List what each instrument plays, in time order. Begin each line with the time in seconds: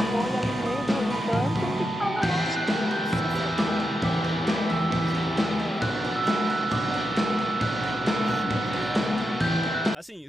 Already playing: fingered electric bass B1, overdriven electric guitar B2 F#3 A3 D#4
0.00 overdriven electric guitar F#3 F#4, glockenspiel B5
0.20 overdriven electric guitar B2 F#3 D#4, open hi-hat
0.43 fingered electric bass B1, overdriven electric guitar B2 F#3 A3, kick, open hi-hat
0.65 overdriven electric guitar B2 F#3 A3, glockenspiel D#6, open hi-hat
0.87 overdriven electric guitar B2 F#3 F#4, snare, open hi-hat
1.10 overdriven electric guitar B2 F#3 A3 D#4, glockenspiel B5, open hi-hat
1.32 fingered electric bass A1, overdriven electric guitar B2 F#3, glockenspiel A5, kick, open hi-hat
1.55 fingered electric bass F#2, overdriven electric guitar B2 F#3 A3, kick, open hi-hat
1.77 overdriven electric guitar B2 F#3 F#4, glockenspiel A5
2.00 overdriven electric guitar B2 F#3 D#4, glockenspiel G5
2.16 glockenspiel F#6
2.22 fingered electric bass E2, overdriven electric guitar E3 B3 E4 G4, glockenspiel G6, kick, crash
2.45 overdriven electric guitar B3 E4 G4, crash
2.56 glockenspiel F#6
2.67 overdriven electric guitar E3 B3 E4 G4, snare, crash
2.91 glockenspiel G6, crash
3.12 fingered electric bass E2, overdriven electric guitar E3 B3 E4 G4, glockenspiel E6, kick, crash
3.35 overdriven electric guitar B3 E4 G4, crash
3.58 overdriven electric guitar E3 B3 E4 G4, glockenspiel D6, snare, crash
3.80 overdriven electric guitar B3 E4 G4, crash
4.02 fingered electric bass E2, overdriven electric guitar E3 B3 E4 G4, glockenspiel D6, kick, crash
4.24 overdriven electric guitar B3 E4 G4, crash
4.47 overdriven electric guitar E3 B3 E4 G4, glockenspiel D6, snare, crash
4.70 fingered electric bass E2, glockenspiel E6, crash
4.91 fingered electric bass E2, overdriven electric guitar E3 B3 E4 G4, kick, crash
5.14 overdriven electric guitar B3 E4 G4, crash
5.37 overdriven electric guitar E3 B3 E4 G4, snare, crash
5.59 overdriven electric guitar B3 E4 G4, crash
5.82 fingered electric bass B1, overdriven electric guitar B2 F#3 B3 D4 F#4, glockenspiel F#6, kick, crash
6.04 overdriven electric guitar B3 D4 F#4, crash
6.16 glockenspiel E6
6.26 overdriven electric guitar F#3 B3 D4 F#4, snare, crash
6.50 glockenspiel F#6, crash
6.71 fingered electric bass B1, overdriven electric guitar F#3 B3 D4 F#4, glockenspiel D6, kick, crash
6.94 overdriven electric guitar B3 D4 F#4, crash
7.15 overdriven electric guitar B2 F#3 B3 D4 F#4, glockenspiel E6, snare, crash
7.38 overdriven electric guitar B3 D4 F#4, crash
7.60 fingered electric bass B1, overdriven electric guitar B2 F#3 B3 D4 F#4, glockenspiel F#6, kick, crash
7.83 overdriven electric guitar B3 D4 F#4, crash
8.05 overdriven electric guitar F#3 B3 D4 F#4, glockenspiel E6, snare, crash
8.28 fingered electric bass B1, glockenspiel F#6, crash
8.50 fingered electric bass B1, overdriven electric guitar F#3 B3 D4 F#4, kick, crash
8.73 overdriven electric guitar B3 D4 F#4, crash
8.94 overdriven electric guitar B2 F#3 B3 D4 F#4, snare, crash
9.18 overdriven electric guitar B3 D4 F#4, crash
9.40 fingered electric bass E2, overdriven electric guitar E3 B3 E4 G4, glockenspiel G6, kick, crash
9.63 overdriven electric guitar B3 E4 G4, crash
9.75 glockenspiel F#6
9.85 overdriven electric guitar E3 B3 E4 G4, snare, crash